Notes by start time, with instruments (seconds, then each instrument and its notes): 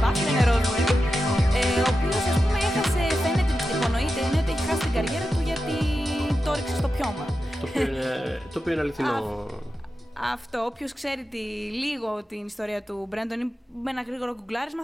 Already playing: string section G3 G4, analog synth pad B3 G4 E5 G5
0.04 acid bass E2
0.15 acid bass D3, open hi-hat, tambourine
0.28 acid bass D3, tambourine
0.40 acid bass E2, kick, tambourine
0.53 acid bass E2, tambourine
0.64 acid bass G2, open hi-hat, tambourine
0.78 acid bass E2, synth stab B3 E4 G4, tambourine
0.89 acid bass E2, synth stab B3 E4 B4, kick, clap, tambourine
1.02 acid bass D3
1.13 acid bass D3, finger snap, open hi-hat, tambourine
1.27 acid bass E2, tambourine
1.38 acid bass E2, kick, tambourine
1.51 acid bass G2, tambourine
1.62 acid bass E2, finger snap, open hi-hat, tambourine
1.76 acid bass E2, synth stab B3 E4 G4, tambourine
1.87 acid bass D3, kick, clap, tambourine
2.01 acid bass D3
2.12 acid bass E2, open hi-hat, tambourine
2.25 acid bass E2, tambourine
2.36 acid bass G2, kick, tambourine
2.49 acid bass E2, tambourine
2.61 acid bass E2, open hi-hat, tambourine
2.74 acid bass D3, synth stab B3 E4 G4, tambourine
2.85 acid bass D3, kick, clap, tambourine
2.99 acid bass E2
3.10 acid bass E2, synth stab B3 E4 G4, finger snap, open hi-hat, tambourine
3.24 acid bass G2, tambourine
3.35 acid bass E2, kick, tambourine
3.48 acid bass E2, tambourine
3.59 acid bass D3, finger snap, open hi-hat, tambourine
3.72 acid bass D3, synth stab B3 E4 G4, tambourine
3.84 acid bass E2, kick, clap, tambourine
3.97 acid bass E2
4.09 acid bass G2, open hi-hat, tambourine
4.22 acid bass E2, tambourine
4.33 acid bass E2, kick, tambourine
4.46 acid bass D3, tambourine
4.58 acid bass E2, open hi-hat, tambourine
4.71 acid bass E2, synth stab B3 E4 G4, tambourine
4.82 acid bass G2, kick, clap, tambourine
4.96 acid bass E3, synth stab B3 E4 G4
5.07 acid bass F#2, finger snap, open hi-hat, tambourine
5.20 acid bass E3, tambourine
5.32 acid bass E2, string section B3 B4, kick, tambourine
5.45 acid bass D3, tambourine
5.56 acid bass D3, finger snap, tambourine
5.69 acid bass E2, tambourine
5.81 acid bass E2, kick, tambourine
5.94 acid bass G2
6.05 acid bass E2, tambourine
6.19 acid bass E2, tambourine
6.30 acid bass D3, kick, tambourine
6.43 acid bass D3, tambourine
6.55 acid bass E2, tambourine
6.68 acid bass E2, tambourine
6.78 acid bass G2, kick, tambourine
6.92 acid bass E2
7.04 acid bass E2, finger snap, tambourine
7.17 acid bass D3, tambourine
7.28 acid bass D3, kick, tambourine
7.42 acid bass E2, tambourine
7.53 acid bass E2, finger snap, tambourine
7.66 acid bass G2, tambourine
7.78 acid bass E2, kick, tambourine
7.91 acid bass E2
8.02 acid bass D3, tambourine
8.15 acid bass D3, tambourine
8.26 acid bass E2, kick, tambourine
8.40 acid bass E2, tambourine
8.51 acid bass G2, tambourine
8.64 acid bass E2, tambourine
8.76 acid bass E2, kick, tambourine
8.89 acid bass D3
9.00 acid bass D3, finger snap, tambourine
9.13 acid bass E2, tambourine
9.25 acid bass E2, kick, tambourine
9.38 acid bass G2, tambourine
9.49 acid bass E2, finger snap, tambourine
9.62 acid bass E2, tambourine
9.74 acid bass D3, kick, tambourine
9.87 acid bass D3
9.99 acid bass E2, tambourine
10.12 acid bass E2, tambourine
10.22 acid bass G2, kick, tambourine
10.37 acid bass E2, tambourine
10.48 acid bass E2, tambourine
10.61 acid bass D3, tambourine
10.72 acid bass D3, kick, tambourine
10.86 acid bass E2
10.97 acid bass E2, finger snap, tambourine
11.10 acid bass G2, tambourine
11.22 acid bass E2, kick, tambourine
11.34 acid bass E2, tambourine
11.46 acid bass D3, finger snap, tambourine
11.59 acid bass D3, tambourine
11.71 acid bass E2, kick, tambourine
11.84 acid bass E2, tambourine
11.96 acid bass G2, tambourine
12.08 acid bass E2, tambourine
12.19 acid bass E2, kick, tambourine
12.33 acid bass D3, tambourine
12.44 acid bass B2, finger snap, tambourine
12.57 acid bass E2, tambourine
12.69 acid bass E3, kick, tambourine
12.82 acid bass E3
12.94 acid bass E2, finger snap, tambourine
13.07 acid bass E3, tambourine